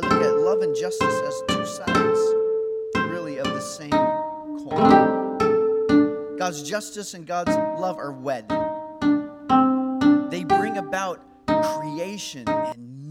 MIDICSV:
0, 0, Header, 1, 2, 480
1, 0, Start_track
1, 0, Tempo, 946372
1, 32, Time_signature, 4, 2, 24, 8
1, 991, Tempo, 980392
1, 2431, Tempo, 998336
1, 2911, Tempo, 1036269
1, 3871, Tempo, 1000000
1, 5311, Tempo, 974026
1, 6177, End_track
2, 0, Start_track
2, 0, Title_t, "Koto"
2, 0, Program_c, 0, 107
2, 0, Note_on_c, 0, 67, 95
2, 13, Note_on_c, 0, 72, 80
2, 54, Note_on_c, 0, 69, 104
2, 344, Note_off_c, 0, 67, 0
2, 508, Note_off_c, 0, 72, 0
2, 510, Note_on_c, 0, 72, 98
2, 754, Note_on_c, 0, 74, 108
2, 948, Note_off_c, 0, 72, 0
2, 950, Note_on_c, 0, 72, 77
2, 985, Note_off_c, 0, 69, 0
2, 987, Note_on_c, 0, 69, 108
2, 1476, Note_off_c, 0, 72, 0
2, 1478, Note_on_c, 0, 72, 92
2, 1545, Note_off_c, 0, 74, 0
2, 1721, Note_on_c, 0, 74, 84
2, 1919, Note_off_c, 0, 69, 0
2, 1952, Note_on_c, 0, 63, 81
2, 1981, Note_off_c, 0, 74, 0
2, 2221, Note_off_c, 0, 63, 0
2, 2221, Note_on_c, 0, 62, 81
2, 2318, Note_off_c, 0, 72, 0
2, 2339, Note_on_c, 0, 51, 35
2, 2366, Note_on_c, 0, 55, 37
2, 2374, Note_on_c, 0, 57, 44
2, 2390, Note_on_c, 0, 60, 46
2, 2408, Note_off_c, 0, 62, 0
2, 2408, Note_on_c, 0, 62, 53
2, 2427, Note_on_c, 0, 63, 51
2, 2436, Note_on_c, 0, 67, 82
2, 2437, Note_off_c, 0, 51, 0
2, 2674, Note_on_c, 0, 69, 83
2, 2703, Note_off_c, 0, 55, 0
2, 2908, Note_off_c, 0, 62, 0
2, 2910, Note_on_c, 0, 62, 70
2, 2938, Note_off_c, 0, 63, 0
2, 3398, Note_off_c, 0, 67, 0
2, 3564, Note_off_c, 0, 69, 0
2, 3615, Note_off_c, 0, 60, 0
2, 3639, Note_on_c, 0, 63, 68
2, 3667, Note_off_c, 0, 62, 0
2, 3731, Note_off_c, 0, 57, 0
2, 4124, Note_off_c, 0, 63, 0
2, 4126, Note_on_c, 0, 63, 54
2, 4375, Note_on_c, 0, 62, 59
2, 4404, Note_off_c, 0, 63, 0
2, 4605, Note_on_c, 0, 60, 59
2, 4851, Note_off_c, 0, 62, 0
2, 4853, Note_on_c, 0, 62, 69
2, 5085, Note_on_c, 0, 67, 74
2, 5565, Note_on_c, 0, 63, 73
2, 5594, Note_off_c, 0, 62, 0
2, 5867, Note_off_c, 0, 60, 0
2, 6049, Note_off_c, 0, 63, 0
2, 6051, Note_on_c, 0, 63, 64
2, 6084, Note_off_c, 0, 67, 0
2, 6177, Note_off_c, 0, 63, 0
2, 6177, End_track
0, 0, End_of_file